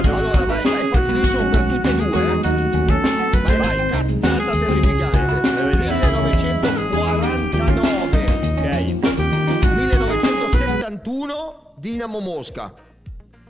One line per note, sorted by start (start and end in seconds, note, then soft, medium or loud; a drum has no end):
0.04 0.27 G#1 medium
0.04 0.17 G#3 medium
0.04 0.35 F#4 medium
0.04 kick medium
0.04 closed hi-hat medium
0.19 closed hi-hat soft
0.34 0.56 G#1 medium
0.34 0.46 D#3 medium
0.34 0.46 B3 medium
0.34 0.46 F#4 medium
0.34 0.52 F#4 medium
0.34 muted clean electric guitar stroke soft
0.34 kick medium
0.34 closed hi-hat medium
0.49 0.62 D#4 medium
0.49 0.65 B4 medium
0.49 closed hi-hat soft
0.65 0.97 G#4 medium
0.65 snare medium
0.79 0.91 C#4 medium
0.79 snare soft
0.79 closed hi-hat soft
0.94 1.17 B1 medium
0.94 1.84 F#4 medium
0.94 muted clean electric guitar stroke soft
0.94 kick medium
0.94 closed hi-hat medium
1.07 1.37 F#3 medium
1.07 1.37 G#3 medium
1.07 1.37 B3 medium
1.07 1.22 B3 medium
1.07 1.37 D#4 medium
1.07 1.37 F#4 medium
1.07 closed hi-hat soft
1.23 1.46 G#1 medium
1.23 1.33 D#3 medium
1.23 1.33 B3 medium
1.23 1.33 F#4 loud
1.23 muted clean electric guitar stroke soft
1.23 kick medium
1.23 closed hi-hat medium
1.38 2.10 F#3 medium
1.38 2.10 G#3 medium
1.38 1.46 A3 medium
1.38 1.52 C#4 medium
1.38 2.10 D#4 medium
1.38 2.10 F#4 medium
1.38 closed hi-hat soft
1.46 2.12 B3 medium
1.54 1.76 B1 medium
1.54 1.67 C#4 medium
1.54 kick medium
1.54 closed hi-hat medium
1.69 closed hi-hat soft
1.84 2.06 D#2 medium
1.84 1.97 B3 medium
1.84 2.02 F#4 medium
1.84 snare medium
1.99 2.14 G#4 medium
1.99 closed hi-hat soft
2.13 2.37 E2 medium
2.13 2.33 D#3 medium
2.13 2.42 F#3 medium
2.13 2.42 G#3 medium
2.13 2.32 B3 medium
2.13 2.42 B3 medium
2.13 2.42 D#4 medium
2.13 2.32 F#4 medium
2.13 2.42 F#4 medium
2.13 2.42 G#4 medium
2.13 muted clean electric guitar stroke soft
2.13 closed hi-hat medium
2.29 2.42 D#4 medium
2.29 closed hi-hat medium
2.43 2.67 D#2 medium
2.43 2.72 F#3 medium
2.43 2.72 A3 medium
2.43 2.72 C#4 medium
2.43 2.57 D#4 medium
2.43 2.73 D#4 medium
2.43 2.91 F#4 medium
2.43 2.73 F#4 medium
2.43 closed hi-hat medium
2.58 closed hi-hat soft
2.73 2.96 D#2 medium
2.73 3.63 F#3 medium
2.73 3.64 A3 medium
2.73 3.64 C#4 medium
2.73 3.64 D#4 soft
2.73 3.64 G#5 medium
2.73 muted clean electric guitar stroke soft
2.73 closed hi-hat medium
2.88 3.02 C#4 medium
2.88 3.35 A4 medium
2.88 kick medium
2.88 closed hi-hat soft
3.04 snare medium
3.18 3.32 B3 medium
3.18 closed hi-hat soft
3.33 3.56 F#2 medium
3.33 3.50 B4 medium
3.33 muted clean electric guitar stroke soft
3.33 kick medium
3.33 closed hi-hat medium
3.48 3.61 A3 medium
3.48 3.96 C5 loud
3.48 kick medium
3.48 snare soft
3.48 closed hi-hat soft
3.63 3.86 G#1 medium
3.63 muted clean electric guitar stroke soft
3.63 closed hi-hat medium
3.78 3.91 C4 medium
3.78 closed hi-hat soft
3.93 4.16 C2 medium
3.93 4.07 D#4 medium
3.93 closed hi-hat medium
4.08 4.65 F#3 medium
4.08 4.65 G#3 medium
4.08 4.65 C4 medium
4.08 4.65 D#4 medium
4.08 4.66 G#4 medium
4.08 closed hi-hat soft
4.23 4.35 D#2 medium
4.23 4.36 C4 medium
4.23 4.37 F#4 medium
4.23 snare medium
4.38 4.81 G#4 medium
4.38 closed hi-hat soft
4.53 4.65 D#2 medium
4.53 muted clean electric guitar stroke soft
4.53 closed hi-hat medium
4.68 4.80 D2 medium
4.68 4.83 F#3 medium
4.68 4.83 G#3 medium
4.68 4.81 C4 medium
4.68 4.84 C4 medium
4.68 4.84 D#4 medium
4.68 4.84 F#4 medium
4.68 snare soft
4.68 closed hi-hat soft
4.83 5.06 C#2 medium
4.83 4.96 C#4 medium
4.83 5.17 G#4 medium
4.83 kick medium
4.83 closed hi-hat medium
4.98 closed hi-hat soft
5.12 5.36 C#2 medium
5.12 5.26 E3 medium
5.12 5.26 C#4 medium
5.12 5.89 F#4 medium
5.12 5.25 G#4 medium
5.12 muted clean electric guitar stroke soft
5.12 kick medium
5.12 closed hi-hat medium
5.29 5.41 E4 medium
5.29 closed hi-hat soft
5.44 snare medium
5.58 5.71 C#4 medium
5.58 closed hi-hat soft
5.73 5.96 E2 medium
5.73 muted clean electric guitar stroke soft
5.73 kick medium
5.73 closed hi-hat medium
5.88 6.16 E3 medium
5.88 6.17 B3 medium
5.88 6.01 B3 medium
5.88 6.17 C#4 medium
5.88 6.17 D#4 medium
5.88 6.65 E4 medium
5.88 6.17 G#4 medium
5.88 snare soft
5.88 closed hi-hat soft
6.02 6.26 C#2 medium
6.02 6.12 E3 medium
6.02 6.12 C#4 medium
6.02 6.12 G#4 medium
6.02 muted clean electric guitar stroke soft
6.02 kick medium
6.02 closed hi-hat medium
6.17 6.89 E3 medium
6.17 6.89 B3 medium
6.17 6.89 C#4 medium
6.17 6.31 C#4 medium
6.17 6.89 G#4 medium
6.17 6.89 D#5 medium
6.17 closed hi-hat soft
6.33 6.56 E2 medium
6.33 6.46 C#4 medium
6.33 kick medium
6.33 closed hi-hat medium
6.49 closed hi-hat soft
6.63 6.86 G#2 medium
6.63 6.75 B3 medium
6.63 6.79 B4 medium
6.63 snare medium
6.78 7.22 G#4 medium
6.78 closed hi-hat soft
6.92 7.23 E2 medium
6.92 7.12 E3 medium
6.92 7.22 E3 medium
6.92 7.22 B3 medium
6.92 7.12 C#4 medium
6.92 7.22 C#4 medium
6.92 7.22 D#4 medium
6.92 7.12 G#4 medium
6.92 7.22 G#4 medium
6.92 muted clean electric guitar stroke soft
6.92 closed hi-hat medium
7.07 7.21 E4 medium
7.07 snare soft
7.07 closed hi-hat soft
7.22 7.46 D#2 loud
7.22 7.51 F3 medium
7.22 7.52 A#3 medium
7.22 7.52 C#4 medium
7.22 7.35 D#4 medium
7.22 7.52 D#4 medium
7.22 7.51 G4 medium
7.22 7.52 G4 medium
7.22 closed hi-hat medium
7.37 closed hi-hat soft
7.52 7.76 D#2 medium
7.52 8.66 F3 medium
7.52 8.67 A#3 medium
7.52 8.67 C#4 medium
7.52 8.67 D#4 medium
7.52 8.67 F4 medium
7.52 7.70 G4 medium
7.52 muted clean electric guitar stroke soft
7.52 closed hi-hat medium
7.68 7.81 C#4 medium
7.68 7.83 F4 medium
7.68 kick medium
7.68 closed hi-hat soft
7.83 8.11 F4 medium
7.83 snare medium
7.98 8.11 C#4 medium
7.98 snare soft
7.98 closed hi-hat soft
8.12 8.36 G2 medium
8.12 8.72 D#4 medium
8.12 muted clean electric guitar stroke soft
8.12 kick medium
8.12 closed hi-hat medium
8.28 8.40 A#3 medium
8.28 kick medium
8.28 snare soft
8.28 closed hi-hat medium
8.42 8.65 D#2 medium
8.42 muted clean electric guitar stroke soft
8.42 closed hi-hat medium
8.57 8.70 C#4 medium
8.57 closed hi-hat soft
8.72 8.95 F2 medium
8.72 8.85 C#4 medium
8.72 snare soft
8.72 closed hi-hat medium
8.87 9.44 F3 medium
8.87 9.45 A#3 medium
8.87 9.45 C#4 medium
8.87 9.45 D#4 medium
8.87 8.95 F4 medium
8.87 closed hi-hat soft
8.95 9.48 G4 medium
9.03 9.15 A#3 medium
9.03 9.11 A#4 medium
9.03 snare medium
9.17 9.29 D#2 medium
9.17 9.66 G4 medium
9.17 closed hi-hat soft
9.32 9.55 D#3 medium
9.32 muted clean electric guitar stroke soft
9.32 closed hi-hat medium
9.47 9.63 F3 medium
9.47 9.63 A#3 medium
9.47 9.63 C#4 medium
9.47 9.60 D#4 medium
9.47 9.63 D#4 medium
9.47 9.64 F4 medium
9.47 snare soft
9.47 closed hi-hat soft
9.62 9.86 G#1 medium
9.62 9.75 G#3 medium
9.62 9.94 F#4 medium
9.62 kick medium
9.62 closed hi-hat medium
9.77 closed hi-hat soft
9.92 10.15 G#1 medium
9.92 10.06 D#3 medium
9.92 10.05 B3 medium
9.92 10.06 F#4 medium
9.92 10.12 F#4 medium
9.92 muted clean electric guitar stroke soft
9.92 kick medium
9.92 closed hi-hat medium
10.08 10.20 D#4 medium
10.08 10.23 G#4 medium
10.08 closed hi-hat soft
10.23 10.55 G#4 medium
10.23 snare medium
10.37 10.50 C#4 medium
10.37 closed hi-hat soft
10.53 10.75 B1 medium
10.53 10.81 B4 loud
10.53 muted clean electric guitar stroke soft
10.53 kick medium
10.53 closed hi-hat medium
10.67 10.81 F#3 medium
10.67 10.81 G#3 medium
10.67 10.80 B3 medium
10.67 10.81 B3 medium
10.67 10.81 D#4 medium
10.67 10.81 G#4 medium
10.67 closed hi-hat soft